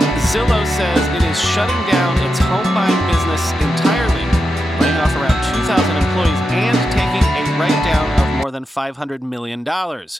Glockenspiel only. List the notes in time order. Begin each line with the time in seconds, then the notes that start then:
0.01 A5
0.97 F#6
1.46 D6
1.69 C6
2.42 E6
2.66 D6
2.90 C6
3.13 D6
4.82 G6
5.30 E6
5.54 D6
6.25 D6
6.98 B5
7.24 B5
7.72 A5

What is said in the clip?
Zillow says it is shutting down its home buying business entirely laying off around 2,000 employees and taking a write down of more than $500 million.